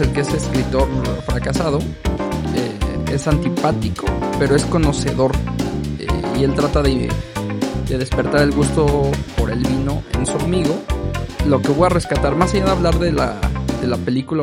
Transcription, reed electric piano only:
\new Staff \with { instrumentName = "Reed electric piano" } { \time 4/4 \key f \mixolydian \tempo 4 = 119 << { r16 bes'16 c''16 d''16 ees''16 g'16 bes'16 d''16 ees''2 | r4. d''4 c''8 r4 | r1 | r4. c''4 b'8 r4 |
r1 | r4. d''4 b'8 r8. fis''16 | g''16 ees''16 c''16 g'16 a'2 r4 | } \\ { <f c' d' ees' bes'>16 <f c' d' ees' g'>16 r16 <f c' d' ees' bes'>8 r16 <f c' d' ees' bes'>16 r16 <ees' bes'>16 r8. <f c' d' ees' bes'>16 r16 <ees' g'>16 <ees' bes'>16 | <g d' ees' f' a'>16 <g d' ees' f' c''>16 r16 <g d' ees' f' g'>8 r16 <g d' ees' f' c''>16 r16 <f' a'>16 r8. <g d' ees' f' a'>16 r16 <f' a'>16 <f' c''>16 | <g c' d' f' bes'>16 <g c' d' f' a'>16 r16 <g c' d' f' bes'>8 r16 <g c' d' f' g'>16 r16 <f' bes'>16 r8. <g c' d' f' g'>16 r16 <f' g'>16 <f' g'>16 | <ges des' ees' f' bes'>16 <ges des' ees' f' aes'>16 r16 <ges des' ees' f' c''>8 r16 <ges des' ees' f' aes'>16 r16 <ges' b'>16 r8. <aes c' e' ges' c''>16 r16 <ges' aes'>16 <ges' c''>16 |
<aes des' ees' f' c''>16 <aes des' ees' f' ees''>16 r16 <aes des' ees' f' des''>8 r16 <aes des' ees' f' aes'>16 r16 <f' c''>16 r8. <aes des' ees' f' c''>16 r16 <f' ees''>16 <f' bes'>16 | <aes d' f' g' b'>16 <aes d' f' g' d''>16 r16 <aes d' f' g' d''>8 r16 <aes d' f' g' b'>16 r16 <g' d''>16 r8. <aes d' f' g' d''>16 r16 <g' d''>16 <g' d''>16 | <bes d' ees' f' c''>16 <bes d' ees' f' c''>16 r16 <bes d' ees' f' c''>8 r16 <bes d' ees' f' c''>16 r16 <f' g'>16 r8. <bes d' ees' f' d''>16 r16 <f' a'>16 <f' g'>16 | } >> }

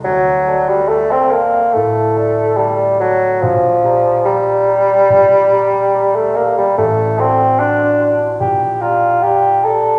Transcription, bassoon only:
\new Staff \with { instrumentName = "Bassoon" } { \time 4/4 \key d \phrygian \tempo 4 = 72 fis8. g16 a16 c'16 bes8 a4 g8 fis8 | f4 g2~ g16 a16 bes16 g16 | a8 c'8 d'8. r16 g'8 f'8 g'8 a'8 | }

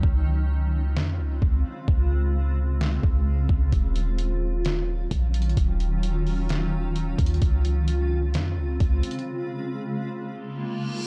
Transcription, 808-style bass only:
\new Staff \with { instrumentName = "808-style bass" } { \clef bass \time 4/4 \key des \major \tempo 4 = 130 des,2 f,8 des,8 des,8 r8 | des,2~ des,8 des,4 des,8 | ees,,2. bes,,4 | ees,,2.~ ees,,8 ees,8 |
des,2 f,8 des,8 des,8 r8 | r1 | }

